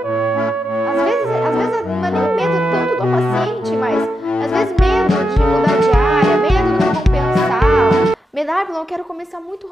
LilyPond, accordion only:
<<
  \new Staff \with { instrumentName = "Accordion" } { \time 2/4 \key a \major \tempo 4 = 103 r8 <a cis' e'>8 r8 <a cis' e'>8 | r8 <fis b dis'>8 r8 <fis b dis'>8 | r8 <gis b e'>8 r8 <gis b e'>8 | r8 <a cis' e'>8 r8 <a cis' e'>8 |
\key fis \minor r8 <a cis' fis'>8 r8 <a cis' fis'>8 | r8 <a d' fis'>8 r8 <a d' fis'>8 | r8 <b e' fis'>8 r8 <b e' fis'>8 | }
  \new Staff \with { instrumentName = "Accordion" } { \clef bass \time 2/4 \key a \major a,4 a,4 | b,4 fis,4 | e4 b,4 | a,4 a,4 |
\key fis \minor fis,4 cis4 | d4 a,4 | b,4 fis,4 | }
>>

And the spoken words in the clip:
Às vezes, às vezes não é nem medo tanto do paciente, mas às vezes medo de mudar de área, medo do que vão pensar, medo, ah, eu quero começar muito